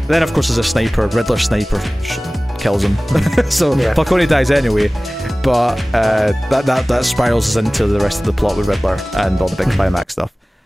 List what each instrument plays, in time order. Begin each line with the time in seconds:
Already playing: analog synth pad C#4 B4 E5 G#5
0.03 closed hi-hat, tambourine
0.13 analog synth bass E1, upright piano E3 E4 B4 D5 G#5, analog synth pad D4, open hi-hat, cabasa, shaker
0.27 analog synth bass G#1, snare, closed hi-hat, tambourine, cabasa
0.38 kick, closed hi-hat, tambourine, cabasa, shaker
0.52 upright piano E3 E4 B4 D5 B5, closed hi-hat, tambourine
0.62 analog synth bass E1, open hi-hat, cabasa, shaker
0.77 closed hi-hat, tambourine, cabasa
0.86 kick, snare, clap, closed hi-hat, tambourine, cabasa, shaker
1.01 upright piano F#3 E4 B4 D5 G#5, closed hi-hat, tambourine
1.11 analog synth pad F#4, digital synth lead E5, open hi-hat, cabasa, shaker
1.21 analog synth pad C#5
1.26 analog synth bass F#1, closed hi-hat, tambourine, cabasa
1.36 upright piano F#3 E4 A4 C#5 F#5, kick, closed hi-hat, tambourine, cabasa, shaker
1.50 analog synth bass E1, closed hi-hat, tambourine
1.57 analog synth pad A5, open hi-hat, cabasa, shaker
1.75 analog synth bass F#1, upright piano F#3 E4 A4 C#5 F#5, closed hi-hat, tambourine, cabasa
1.85 kick, snare, clap, closed hi-hat, tambourine, cabasa, shaker
2.00 closed hi-hat, tambourine
2.10 analog synth bass B1, upright piano B2 D4 A4 B4 F#5, digital synth lead F#5, open hi-hat, cabasa, shaker
2.24 analog synth bass E2, closed hi-hat, tambourine, cabasa
2.28 analog synth pad B4
2.34 kick, closed hi-hat, tambourine, cabasa, shaker
2.49 upright piano B2 D4 A4 B4 G#5, closed hi-hat, tambourine
2.59 open hi-hat, cabasa, shaker
2.66 analog synth pad D5
2.73 upright piano B2 D4 A4 B4 E5, kick, closed hi-hat, tambourine, cabasa
2.83 analog synth bass B1, kick, snare, clap, closed hi-hat, open hi-hat, tambourine, cabasa
2.98 upright piano B2 D4 A4 B4 A5, snare, closed hi-hat, tambourine
3.08 analog synth bass F#1, digital synth lead B5, open hi-hat, cabasa, shaker
3.22 digital synth lead B5, closed hi-hat, tambourine, cabasa
3.32 analog synth bass C#2, upright piano C#3 E4 B4 C#5 G#5, analog synth pad E4, kick, closed hi-hat, ride, tambourine, cabasa, shaker
3.47 closed hi-hat, tambourine
3.57 open hi-hat, cabasa, shaker
3.67 analog synth pad C#5 G#5
3.72 analog synth bass C#2, upright piano C#3 E4 B4 C#5 G#5, closed hi-hat, tambourine, cabasa
3.82 kick, snare, clap, closed hi-hat, ride, tambourine, cabasa, shaker
3.96 closed hi-hat, tambourine
4.06 analog synth bass E1, upright piano E3 E4 B4 D5 G#5, open hi-hat, cabasa, shaker
4.21 analog synth bass G#1, snare, closed hi-hat, tambourine, cabasa
4.31 kick, closed hi-hat, ride, cabasa, shaker
4.45 upright piano E3 E4 B4 D5 B5, closed hi-hat, tambourine
4.49 analog synth pad D5
4.56 analog synth bass E1, open hi-hat, cabasa, shaker
4.70 closed hi-hat, tambourine, cabasa
4.80 kick, snare, clap, closed hi-hat, ride, tambourine, cabasa, shaker
4.95 upright piano F#3 E4 B4 D5 G#5, closed hi-hat, tambourine
5.05 digital synth lead E5, open hi-hat, cabasa, shaker
5.19 analog synth bass F#1, analog synth pad A5, closed hi-hat, tambourine, cabasa
5.29 upright piano F#3 E4 A4 C#5 F#5, kick, closed hi-hat, ride, tambourine, cabasa, shaker
5.41 analog synth bass E1, analog synth pad C#5, closed hi-hat, tambourine
5.50 analog synth pad F#5, shaker
5.54 open hi-hat, cabasa
5.68 analog synth bass F#1, upright piano F#3 E4 A4 C#5 F#5, closed hi-hat, tambourine, cabasa
5.78 kick, snare, clap, closed hi-hat, ride, tambourine, cabasa, shaker
5.93 closed hi-hat, tambourine
6.03 analog synth bass B1, upright piano B2 D4 A4 B4 F#5, analog synth pad D4, digital synth lead F#5, open hi-hat, cabasa, shaker
6.18 analog synth bass E2, closed hi-hat, tambourine, cabasa
6.28 digital synth lead A5, kick, closed hi-hat, ride, tambourine, cabasa, shaker
6.40 upright piano B2 D4 A4 B4 G#5, analog synth pad B4, closed hi-hat, tambourine
6.52 open hi-hat, cabasa, shaker
6.67 closed hi-hat, tambourine, cabasa
6.76 kick, snare, clap, closed hi-hat, open hi-hat, ride, tambourine, cabasa
6.91 upright piano B2 D4 A4 B4 F#5, snare, closed hi-hat, tambourine
7.02 analog synth bass B1, digital synth lead B5, open hi-hat, cabasa, shaker
7.16 digital synth lead B5, closed hi-hat, tambourine, cabasa
7.26 analog synth bass C#2, upright piano C#3 E4 B4 C#5 G#5, analog synth pad C#4, kick, closed hi-hat, ride, tambourine, cabasa, shaker
7.41 closed hi-hat, tambourine
7.51 analog synth pad E5, open hi-hat, cabasa, shaker
7.61 analog synth pad G#5
7.65 analog synth bass C#2, upright piano C#3 E4 B4 C#5 G#5, closed hi-hat, tambourine, cabasa
7.75 kick, snare, clap, closed hi-hat, ride, tambourine, cabasa, shaker
7.90 closed hi-hat, tambourine
8.00 analog synth bass E1, upright piano E3 E4 B4 D5 G#5, analog synth pad D4, open hi-hat, cabasa, shaker
8.14 analog synth bass G#1, snare, closed hi-hat, tambourine, cabasa
8.24 kick, closed hi-hat, ride, tambourine, cabasa, shaker
8.39 upright piano E3 E4 B4 D5 B5, closed hi-hat, tambourine
8.49 analog synth bass E1, open hi-hat, cabasa, shaker
8.63 closed hi-hat, tambourine, cabasa
8.73 kick, snare, clap, closed hi-hat, ride, cabasa, shaker
8.88 upright piano F#3 E4 B4 D5 G#5, closed hi-hat, tambourine
8.98 analog synth pad C#4, digital synth lead E5, snare, open hi-hat, cabasa, shaker
9.05 analog synth pad A4, snare, shaker
9.12 analog synth bass F#1, snare, closed hi-hat, tambourine, cabasa, shaker
9.18 snare, shaker
9.23 upright piano F#3 E4 A4 C#5 F#5, kick, closed hi-hat, ride, tambourine, cabasa, shaker
9.37 analog synth bass E1, closed hi-hat, tambourine
9.43 analog synth pad F#5
9.47 open hi-hat, cabasa, shaker
9.62 analog synth bass F#1, upright piano F#3 E4 A4 C#5 F#5, closed hi-hat, tambourine, cabasa
9.72 kick, snare, clap, closed hi-hat, ride, cabasa, shaker
9.86 closed hi-hat, tambourine
9.96 analog synth bass B1, upright piano B2 D4 A4 B4 F#5, analog synth pad B3, digital synth lead F#5, clap, open hi-hat, cabasa, shaker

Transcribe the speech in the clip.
And then of course there's a sniper, Riddler sniper sh- kills him. so Yeah. Falcone dies anyway, but uh, that that that spirals us into the rest of the plot with Riddler and all the big climax stuff.